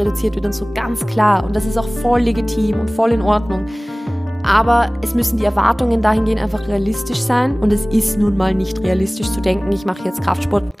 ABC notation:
X:1
M:4/4
L:1/8
Q:1/4=157
K:Aphr
V:1 name="Harp"
C2 G2 C2 G2 | A,2 D2 A,2 D2 | B,2 D2 B,2 D2 | C2 E2 C2 E2 |
C2 G2 C2 G2 | A,2 D2 A,2 D2 | B,2 D2 B,2 D2 |]
V:2 name="808-style bass" clef=bass
A,,,4- A,,, A,,2 A,,, | D,,,3 A,,,3 D,, z | B,,,3 z2 F,,2 B,,, | C,,3 C,,3 C,,2 |
A,,,4- A,,, A,,2 A,,, | D,,,3 A,,,3 D,, z | B,,,3 z2 F,,2 B,,, |]